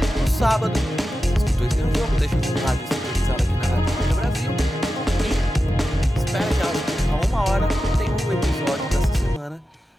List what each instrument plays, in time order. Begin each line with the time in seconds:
Already playing: string section D#3 C4 F4 G#4, tonewheel organ D#4
0.02 snare, closed hi-hat
0.15 analog synth bass F1, snare
0.26 kick, closed hi-hat, high conga
0.40 analog synth bass A#1, tonewheel organ G#3, kick, low conga
0.51 closed hi-hat
0.64 tonewheel organ F3, high conga
0.75 analog synth bass C2, tonewheel organ D#3, snare, closed hi-hat
0.98 tonewheel organ G#3, snare, closed hi-hat, high conga
1.12 tonewheel organ C4, high bongo
1.23 analog synth bass F1, tonewheel organ F3, closed hi-hat
1.36 tonewheel organ G#3, kick, high conga
1.47 analog synth bass F1, kick, closed hi-hat
1.71 analog synth bass F1, tonewheel organ D#3, kick, closed hi-hat
1.84 high bongo, high conga
1.95 snare, closed hi-hat
2.07 analog synth bass F1
2.18 kick, closed hi-hat
2.32 analog synth bass A#1, tonewheel organ F3, kick, low conga
2.43 closed hi-hat
2.56 tonewheel organ F3, snare, high conga
2.66 analog synth bass C2, closed hi-hat, high bongo
2.91 tonewheel organ D#3, snare, closed hi-hat, high conga
3.04 snare
3.15 analog synth bass F1, closed hi-hat
3.28 high conga
3.39 analog synth bass F1, kick, closed hi-hat
3.63 analog synth bass F1, tonewheel organ F3, closed hi-hat
3.76 tonewheel organ D#4, high bongo, high conga
3.87 snare, closed hi-hat
4.00 analog synth bass F1, snare
4.10 kick, closed hi-hat, high conga
4.23 analog synth bass A#1, tonewheel organ G#3, kick, low conga
4.35 closed hi-hat
4.48 tonewheel organ F3, high conga
4.58 analog synth bass C2, tonewheel organ D#3, snare, closed hi-hat
4.83 tonewheel organ G#3, snare, closed hi-hat, high conga
4.96 tonewheel organ C4, high bongo
5.07 analog synth bass F1, tonewheel organ F3, snare, closed hi-hat
5.19 tonewheel organ G#3, snare, closed hi-hat, high conga
5.31 analog synth bass F1, snare, closed hi-hat
5.55 analog synth bass F1, tonewheel organ D#3, kick, closed hi-hat
5.68 high bongo, high conga
5.79 snare, closed hi-hat
5.92 analog synth bass F1
6.03 kick, closed hi-hat
6.16 analog synth bass A#1, tonewheel organ F3, kick, low conga
6.27 closed hi-hat
6.40 tonewheel organ F3, snare, high conga
6.50 analog synth bass C2, snare, closed hi-hat, high bongo
6.63 snare, closed hi-hat
6.74 tonewheel organ D#3, snare, closed hi-hat, high conga
6.88 snare, closed hi-hat
6.98 analog synth bass F1, closed hi-hat, high bongo
7.12 high conga
7.23 analog synth bass F1, string section A#4, kick, closed hi-hat
7.46 analog synth bass F1, tonewheel organ F3, closed hi-hat
7.60 tonewheel organ D#4, high bongo, high conga
7.70 snare, closed hi-hat
7.83 analog synth bass F1, snare
7.94 kick, closed hi-hat, high conga
8.07 analog synth bass A#1, tonewheel organ G#3, kick, low conga
8.18 closed hi-hat
8.32 tonewheel organ F3, high conga
8.42 analog synth bass C2, tonewheel organ D#3, snare, closed hi-hat
8.67 tonewheel organ G#3, snare, closed hi-hat, high conga
8.79 tonewheel organ C4, high bongo
8.90 analog synth bass F1, tonewheel organ F3, closed hi-hat
9.04 tonewheel organ G#3, kick, high conga
9.15 analog synth bass F1, kick, closed hi-hat